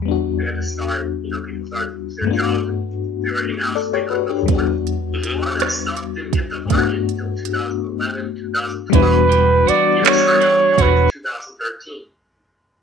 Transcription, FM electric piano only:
X:1
M:6/8
L:1/16
Q:3/8=54
K:Edor
V:1 name="FM electric piano"
z12 | z8 [Ad] [Gc] [FB] [DG]- | [DG] z8 z3 | z12 |
z12 |]
V:2 name="FM electric piano"
[E,,G,B,DF]12 | [G,,A,B,D=F^F]12 | [E,,G,B,DF]12 | [G,,A,B,DF]12 |
[G,B,DEF]4 z2 [G,B,DF]4 z2 |]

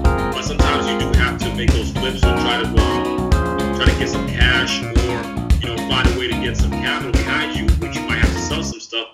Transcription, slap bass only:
X:1
M:4/4
L:1/16
Q:1/4=110
K:Dbmix
V:1 name="Slap bass" clef=bass
G,,,2 z G,,, G,,2 z A,,, B,,,2 A,,,2 D,,2 G,,,2 | =B,,,2 z B,,, =B,,2 z B,,, _B,,,2 D,,2 z B,,, G,,, F,,, | B,,,2 z B,, B,,2 z B,,, z B,, z B,,, B,, z D,, A,,, | D,,2 z D, D,2 z D,, z D, z E,, F,,2 D,,2 |]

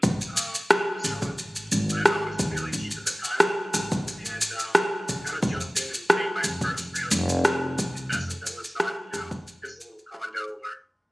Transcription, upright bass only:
X:1
M:4/4
L:1/8
Q:1/4=89
K:Ab
V:1 name="Upright bass" clef=bass
A,,, z2 A,,,2 A,,,2 E,, | A,,, z2 A,,,2 z3 | F,,, z2 F,,,2 F,,,2 C,, | F,,, z2 F,,,2 z3 |]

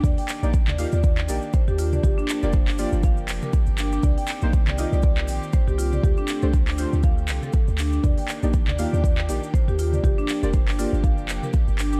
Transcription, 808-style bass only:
X:1
M:4/4
L:1/16
Q:"Swing 16ths" 1/4=120
K:Gm
V:1 name="808-style bass" clef=bass
E,, z2 B,,,2 E,, z E,,3 B,,, z2 E,,3 | G,,, z2 F,,,2 G,,, z G,,,3 F,,, z2 G,,,3 | C,, z2 B,,,2 C,, z C,,3 B,,, z2 C,,3 | D,, z2 C,,2 D,, z D,,3 C,, z2 D,,3 |
E,, z2 B,,,2 E,, z E,,3 B,,, z2 E,,3 | G,,, z2 F,,,2 G,,, z G,,,3 F,,, z2 G,,,3 |]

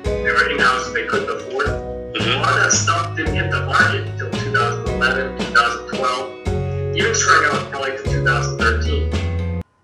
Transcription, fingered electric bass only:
X:1
M:3/4
L:1/8
Q:1/4=112
K:B
V:1 name="Fingered electric bass" clef=bass
B,,,6 | B,,,2 A,,,2 G,,,2 | F,,,2 G,,,2 A,,,2 | B,,,6 |
F,,,6 | C,,2 D,,2 ^E,,2 |]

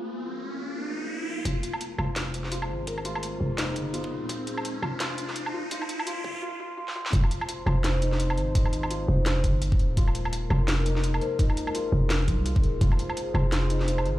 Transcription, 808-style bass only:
X:1
M:4/4
L:1/8
Q:"Swing 16ths" 1/4=169
K:Fm
V:1 name="808-style bass" clef=bass
z8 | F,,, z2 F,,,4 A,,,- | A,,,3 F,,,2 G,,,2 E,,,- | E,,,3 F,,,4 z |
z3 F,,, z4 | F,,, z2 F,,,4 A,,,- | A,,,3 F,,,2 G,,,2 E,,,- | E,,,3 F,,,4 z |
z3 F,,,2 C,,2 E,,, | F,,, z2 F,,,4 A,,, |]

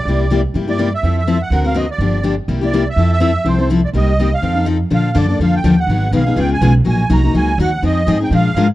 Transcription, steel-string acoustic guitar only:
X:1
M:4/4
L:1/8
Q:"Swing" 1/4=247
K:F
V:1 name="Steel-string acoustic guitar"
[C,G,B,EG] z [C,G,B,EG] z [C,G,B,EG] [B,EG] [C,G,B,EG] z | [F,CEA] z [F,CEA] z [D,^A,C^F^A] [CFA] [D,A,CFA] z | [D,F,B,DG] z [D,F,B,DG] z [C,G,B,EG] [B,EG] [C,G,B,EG] z | [F,CEA] z [F,CEA] z [F,CEA] [CEA] [F,CEA] z |
[C,G,B,_EG] z [C,G,B,EG] z [F,CEA] [CEA] [F,CEA] z | [K:Fmix] [D,F,B,DA] z [D,F,B,DA] [B,DA] [D,F,B,DA] z [D,F,B,DA] z | [E,_G,_CE_A] z [E,G,CEA] [CEA] [_D,_A,CFA] z [D,A,CFA] z | [_G,B,E_G] z [G,B,EG] [B,EG] [G,B,EG] z [G,B,EG] z |
[F,CE_A] z [F,CEA] [CEA] [F,_A,DFB] z [F,A,DFB] z |]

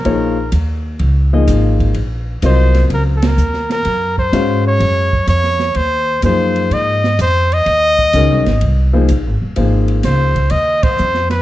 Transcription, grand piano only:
X:1
M:4/4
L:1/8
Q:"Swing" 1/4=126
K:Ebdor
V:1 name="Grand piano"
[F,B,EAd] z4 [F,B,EAe]3 | z2 [G,CFBe]3 z3 | z2 [A,DGdf]3 z3 | z2 [F,B,EAc]3 z3 |
z2 [E,A,DGB] z2 [F,B,EAc] z2 | [F,B,EAc]3 z4 z |]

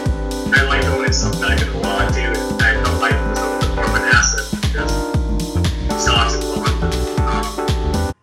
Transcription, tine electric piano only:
X:1
M:4/4
L:1/16
Q:"Swing 16ths" 1/4=118
K:Am
V:1 name="Tine electric piano"
[CDGB]4- [CDGB] [CDGB]8- [CDGB] [CDGB]2- | [CDGB]4- [CDGB] [CDGB]3 [CDGB]2 [CDGB]3 [CDGB]3 | z4 z [D_EF_B]8- [DEFB] [D^FGA]2- | [D^FGA]4- [DFGA] [DFGA]3 [DFGA]2 z [DFGA]3 [CDGB]2 |]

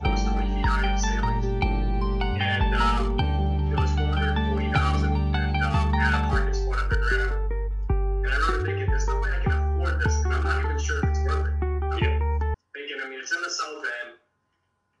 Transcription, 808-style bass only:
X:1
M:4/4
L:1/16
Q:1/4=153
K:Dphr
V:1 name="808-style bass" clef=bass
G,,,6 G,,,8- G,,,2 | G,,,6- G,,, G,,3 G,,,6 | D,,6 D,,8- D,,2 | D,,8- D,,2 D,,6 |
G,,,6 G,,,8- G,,,2 | G,,,6- G,,, G,,3 G,,,6 | D,,6 D,,8- D,,2 | D,,8- D,,2 D,,6 |]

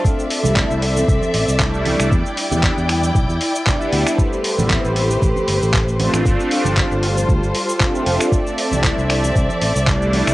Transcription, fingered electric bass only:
X:1
M:4/4
L:1/16
Q:"Swing 16ths" 1/4=116
K:C
V:1 name="Fingered electric bass" clef=bass
z3 C,, z C,,3 C,, z A,,, C,,4 C,, | E,, z2 E,, z E,,3 B,,, E,, z4 D,, z | z3 A,,, z A,,,3 A,,, z G,,, A,,,4 A,,, | G,,, z2 G,,, z G,,,3 D,, G,,, z4 F,,, z |
z3 C,, z C,,3 C,, z A,,, C,,4 C,, |]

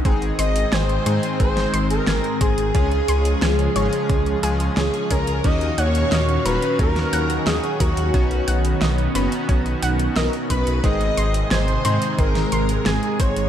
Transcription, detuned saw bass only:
X:1
M:4/4
L:1/16
Q:1/4=89
K:Abdor
V:1 name="Detuned saw bass" clef=bass
A,,,2 A,,,2 A,,,2 A,, z A,,,2 A,,,2 A,,, z A,,, A,,, | D,,2 D,,2 D,,2 A,,, z D,,2 D,,2 D,, z D,, D,, | E,,2 E,,2 E,,2 E,,, z E,,2 E,,2 E,, z E,, E,, | =B,,,2 B,,,2 B,,,2 ^F,,, z B,,,2 B,,,2 B,,, z B,,, B,,, |
A,,,2 A,,,2 A,,,2 A,, z A,,,2 A,,,2 A,,, z A,,, A,,, |]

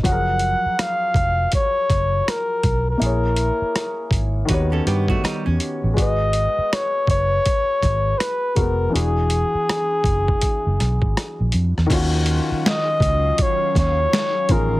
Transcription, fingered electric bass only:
X:1
M:4/4
L:1/16
Q:"Swing 16ths" 1/4=81
K:Ebm
V:1 name="Fingered electric bass" clef=bass
G,,,3 z3 F,,,2 z2 G,,,2 z2 C,,2 | B,,,3 z3 A,,,2 E,,2 =G,,2 z _F,, z =A,,, | A,,,3 z3 G,,,2 z2 A,,,2 z2 F,,,2 | =E,,,3 z3 ^F,,,2 z F,,, =B,,, ^G,,, z _B,,, =F,, =E,, |
E,,3 z3 D,,2 z2 E,,2 z2 =A,,,2 |]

